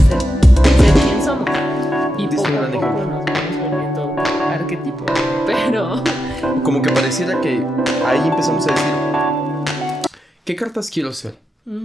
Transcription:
Already playing: analog synth pad G3 E4 D5 B5, ambient pad C4 B4 D5 E5
0.11 tine electric piano D4 E4 B4 C5, closed hi-hat
0.20 closed hi-hat
0.43 fm bass C2, kick, open hi-hat
0.56 tine electric piano D4 E4 B4 C5, closed hi-hat
0.65 snare, clap
0.79 tine electric piano D4 E4 B4 C5, kick, snare, closed hi-hat
0.88 fm bass G1, tine electric piano D4 E4 F#4 C#5, open hi-hat
0.95 snare
1.02 closed hi-hat
1.10 analog synth pad D3 E4 F#4 A4 C#5, ambient pad D4
1.25 ambient pad F#5
1.32 ambient pad C#5
1.47 tine electric piano D4 E4 F#4 C#5, finger snap
1.55 clap
1.92 tine electric piano D4 E4 F#4 C#5
2.46 clap
2.82 tine electric piano D4 E4 F#4 E5
3.27 tine electric piano D4 E4 F#4 C#5, finger snap
3.36 clap
3.72 tine electric piano D4 E4 F#4 C#5
4.17 tine electric piano D4 E4 F#4 C#5
4.26 clap
4.40 tine electric piano D4 E4 F#4 C#5
4.71 analog synth pad C3 G4 D5 B5, ambient pad C4
5.08 tine electric piano D4 E4 B4 C5, finger snap
5.16 clap
5.36 ambient pad B4
5.53 tine electric piano D4 E4 B4 C5
5.83 ambient pad D5
6.07 clap
6.43 tine electric piano D4 E4 B4 C5
6.52 analog synth pad E5
6.88 tine electric piano D4 E4 B4 C5, finger snap
6.97 clap
7.33 tine electric piano D4 E4 B4 C5
7.78 tine electric piano D4 E4 B4 C5
7.87 clap
8.01 tine electric piano D4 E4 B4 C5
8.10 tine electric piano D4 E4 F#4 C#5
8.32 analog synth pad D3 F#4 A4 C#5, ambient pad D4, synth bell A5
8.64 ambient pad E5
8.69 tine electric piano D4 E4 F#4 C#5, finger snap
8.77 clap
8.83 ambient pad F#5
9.14 tine electric piano D4 E4 F#4 C#5, ambient pad C#5, synth bell A5
9.68 clap
9.81 synth bell F#5

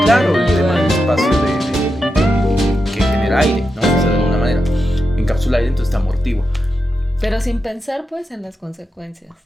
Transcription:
Already playing: upright bass G2
0.05 steel-string acoustic guitar C3 G3 A#3 E4 G4, kick, snare, hi-hat pedal
0.20 hollow-body jazz guitar F3, electric slide guitar D5
0.34 hollow-body jazz guitar F3, electric slide guitar D#5
0.47 upright bass F2, steel-string acoustic guitar F3 A3 D#4 A4, brush sweep, kick, snare
0.76 hollow-body jazz guitar D#3, electric slide guitar D5
0.89 hollow-body jazz guitar D#3, steel-string acoustic guitar F3 A3 D#4 A4, electric slide guitar C5, kick, snare, hi-hat pedal
1.16 hollow-body jazz guitar C3, upright piano C4 D4 D#4 F#4 A4, electric slide guitar D5
1.31 upright bass D2, steel-string acoustic guitar D3 A3 C4 F#4 A4, brush sweep, kick, snare
1.46 snare
1.60 snare
1.73 steel-string acoustic guitar D3 A3 C4 F#4 A4, kick, snare, hi-hat pedal
2.02 hollow-body jazz guitar C3, electric slide guitar D5
2.15 upright bass G1, steel-string acoustic guitar D3 F3 A#3 D4 G4, hollow-body jazz guitar G3, electric slide guitar F5, brush sweep, kick, snare
2.43 upright piano A#3 D4 F4 G4 A#4
2.57 steel-string acoustic guitar D3 F3 A#3 D4 G4, kick, snare, hi-hat pedal
2.85 snare
2.99 upright bass C2, steel-string acoustic guitar C3 G3 A#3 E4 G4, hollow-body jazz guitar G3, electric slide guitar E5, brush sweep, kick, snare
3.27 upright piano C4 D4 E4 G4 A#4
3.41 steel-string acoustic guitar C3 G3 A#3 E4 G4, kick, snare, hi-hat pedal
3.82 upright bass F1, upright piano F2 F3 D#4 G4 A4, steel-string acoustic guitar F3 A3 D#4 A4, hollow-body jazz guitar A3, pedal steel guitar C5, electric slide guitar F5, snare

